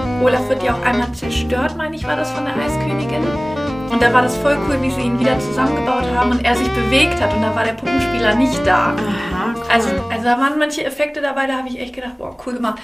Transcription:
0.00 0.66 G#1 medium
0.00 0.33 F#3 medium
0.00 0.34 B3 medium
0.00 0.34 D#4 medium
0.00 kick soft
0.00 open hi-hat soft
0.06 0.25 B3 medium
0.26 0.40 A#3 medium
0.36 0.58 G#3 medium
0.36 closed hi-hat medium
0.56 0.74 F#3 medium
0.56 open hi-hat soft
0.69 1.10 C#2 medium
0.69 0.91 F3 medium
0.69 kick soft
0.69 open hi-hat soft
0.93 0.99 G#3 medium
1.02 cross-stick medium
1.02 closed hi-hat medium
1.12 1.23 F2 medium
1.22 1.34 E2 medium
1.22 1.66 D#3 medium
1.22 1.66 A#3 medium
1.22 1.66 C4 medium
1.22 1.66 G4 medium
1.22 open hi-hat soft
1.35 1.98 D#2 medium
1.35 kick soft
1.35 open hi-hat soft
1.69 closed hi-hat medium
2.01 2.65 A#1 medium
2.01 2.59 C4 medium
2.01 kick soft
2.01 open hi-hat soft
2.35 cross-stick medium
2.35 closed hi-hat medium
2.55 2.87 G3 medium
2.55 2.88 A#3 medium
2.55 2.71 D4 loud
2.55 2.88 D#4 medium
2.67 3.31 C2 medium
2.67 2.88 D#4 medium
2.67 kick soft
2.67 open hi-hat soft
2.88 3.20 G3 medium
2.88 3.04 G3 medium
2.88 3.20 A#3 medium
2.88 3.20 D#4 medium
3.00 3.25 A#3 medium
3.00 closed hi-hat medium
3.21 3.65 D#3 medium
3.21 3.65 A3 medium
3.21 3.65 C4 medium
3.21 3.37 D4 medium
3.21 snare soft
3.21 open hi-hat soft
3.34 3.65 F2 medium
3.34 3.55 D#4 medium
3.34 kick soft
3.34 open hi-hat soft
3.56 3.71 D4 medium
3.67 3.98 A1 medium
3.67 3.86 D#3 medium
3.67 3.86 A3 soft
3.67 3.86 C4 medium
3.67 3.89 C4 medium
3.67 cross-stick medium
3.67 closed hi-hat soft
3.88 4.04 A#3 medium
3.88 open hi-hat soft
4.00 4.31 A#1 medium
4.00 4.51 F3 medium
4.00 4.51 A3 medium
4.00 4.58 A3 medium
4.00 4.51 D4 medium
4.00 kick soft
4.00 open hi-hat soft
4.33 4.64 A1 medium
4.33 closed hi-hat medium
4.54 4.66 F3 medium
4.54 4.71 G3 medium
4.54 4.66 A3 medium
4.54 4.66 D4 medium
4.54 open hi-hat soft
4.67 4.98 F1 medium
4.67 4.92 F3 medium
4.67 kick soft
4.67 open hi-hat soft
4.90 5.05 F#3 medium
5.00 5.31 C2 medium
5.00 5.23 G3 medium
5.00 cross-stick medium
5.00 closed hi-hat medium
5.21 5.38 A3 loud
5.21 snare medium
5.21 open hi-hat soft
5.33 5.83 D2 medium
5.33 5.83 D3 medium
5.33 5.84 G#3 medium
5.33 5.58 G#3 medium
5.33 5.84 C4 medium
5.33 5.84 F4 medium
5.33 kick soft
5.33 open hi-hat soft
5.57 5.70 A3 medium
5.66 5.89 A#3 medium
5.66 closed hi-hat medium
5.86 6.04 C4 loud
5.86 muted upright bass stroke soft
5.86 open hi-hat soft
6.00 6.62 C#2 medium
6.00 6.19 F3 medium
6.00 6.19 B3 soft
6.00 6.20 B3 medium
6.00 6.19 D#4 medium
6.00 kick soft
6.00 open hi-hat soft
6.21 6.28 G#3 medium
6.32 cross-stick medium
6.32 closed hi-hat medium
6.54 6.65 G3 medium
6.54 6.65 A#3 medium
6.54 6.65 D#4 medium
6.54 7.03 G4 loud
6.65 7.07 C2 medium
6.65 kick soft
6.65 open hi-hat soft
6.98 7.20 F4 medium
6.98 closed hi-hat medium
7.10 7.19 D#2 medium
7.18 7.31 G2 medium
7.18 7.63 D#4 medium
7.18 open hi-hat soft
7.31 7.95 G1 loud
7.31 kick soft
7.31 open hi-hat soft
7.64 cross-stick medium
7.64 closed hi-hat medium
7.85 8.29 G3 medium
7.85 8.29 C4 medium
7.85 8.29 D#4 medium
7.85 8.36 F4 loud
7.85 open hi-hat soft
7.98 8.61 A1 medium
7.98 kick soft
7.98 open hi-hat soft
8.31 8.53 D#4 medium
8.31 closed hi-hat medium
8.52 8.63 F3 medium
8.52 8.64 G#3 medium
8.52 8.64 D4 medium
8.52 8.96 D4 medium
8.64 9.15 A#1 medium
8.64 kick soft
8.64 open hi-hat soft
8.86 9.29 F3 medium
8.86 9.29 G#3 medium
8.86 9.29 D4 medium
8.97 cross-stick medium
8.97 closed hi-hat medium
9.18 9.30 E2 medium
9.18 open hi-hat soft
9.30 9.94 D#2 medium
9.30 9.49 D#3 soft
9.30 9.50 G#3 soft
9.30 9.50 C#4 medium
9.30 9.50 F#4 medium
9.30 kick soft
9.30 open hi-hat soft
9.55 9.84 A#3 medium
9.64 closed hi-hat soft
9.85 10.01 C#4 medium
9.85 open hi-hat soft
9.97 10.28 F#2 medium
9.97 10.19 A#3 medium
9.97 kick soft
9.97 open hi-hat soft

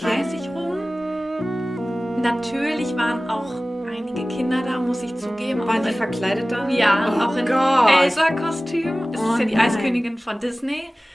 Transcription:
0.01 1.11 F#3 medium
0.01 1.11 B3 medium
0.01 0.41 E4 loud
0.01 1.12 A#4 medium
0.01 1.11 D#5 medium
0.39 0.75 C#4 medium
0.73 1.44 D#4 loud
1.39 2.49 B2 medium
1.39 2.48 F#3 medium
1.39 2.49 D#4 medium
1.39 2.49 F#4 medium
1.39 1.79 F#4 loud
1.78 2.81 A#3 loud
2.77 3.86 F#3 medium
2.77 3.87 B3 medium
2.77 2.99 B3 medium
2.77 2.86 C#4 medium
2.77 3.88 B4 medium
2.85 3.90 D#4 medium
3.00 3.36 D#4 medium
3.34 3.50 C#4 medium
3.48 3.85 B3 medium
3.84 4.05 A#3 medium
4.03 5.20 B3 medium
4.14 5.24 F#3 medium
4.14 5.24 B3 medium
4.14 5.25 D#4 medium
4.14 5.25 G#4 medium
5.22 5.53 G#3 medium
5.53 5.95 F#3 medium
5.53 5.74 A#3 medium
5.53 5.95 B3 medium
5.53 5.96 D#4 medium
5.53 5.96 A#4 medium
5.76 5.92 C#4 medium
5.91 6.20 B3 medium
6.07 6.60 B2 medium
6.07 6.59 F#3 medium
6.07 6.60 D#4 medium
6.07 6.61 A#4 medium
6.20 6.26 B3 medium
6.25 6.61 A#3 medium
6.59 6.95 C#4 loud
6.76 6.89 F#3 medium
6.76 6.90 B3 medium
6.76 6.92 D#4 medium
6.76 6.93 C#5 medium
6.90 8.03 F#3 medium
6.90 8.03 A#3 medium
6.90 8.03 B3 medium
6.90 8.04 C#4 medium
6.90 7.28 D#4 loud
6.90 7.00 F#4 medium
6.99 8.07 G#4 medium
7.28 7.93 D#4 loud
8.29 8.71 E3 medium
8.29 8.71 B3 medium
8.29 8.72 D4 medium
8.29 8.72 G4 medium
8.83 9.36 E3 medium
8.83 9.36 B3 medium
8.83 9.36 D4 medium
8.83 9.37 G4 medium
9.52 9.68 E3 medium
9.52 9.66 B3 medium
9.52 9.68 D4 medium
9.52 9.69 G4 medium
9.67 9.88 G3 medium
9.67 9.88 B3 medium
9.67 9.88 C#4 medium
9.67 9.88 A4 loud

